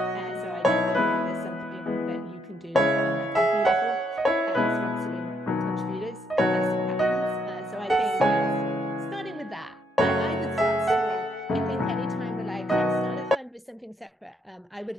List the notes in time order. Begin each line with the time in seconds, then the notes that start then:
Already playing: B2 F#3 D#4 F#4 D#5
0.65 B2 F#3 D#4 E4 C#5
0.95 E3 G#3 B3 E4 B4
1.86 E3 G#3 B3
2.75 C#3 G#3 E4 C#5
3.35 G#4 E5
3.65 C#5 F#5
4.18 D#5
4.25 E4 C#5
4.55 B2 G#3 B3 E4 B4
5.46 B2 D#3 F#3
6.30 D#5
6.38 B2 D#3 F#3 F#4 C#5
6.99 F#4 D#5
7.90 A4 F#5
8.20 C#3 E3 G#3 C#5 G#5
9.98 F#2 C#3 A3 F#4 C#5
10.58 G#4 E5
10.87 A4 F#5
11.49 F#2 C#3 A3
11.79 B2 E3 F#3
12.70 B2 D#3 F#3 F#4 D#5
13.31 E4 C#5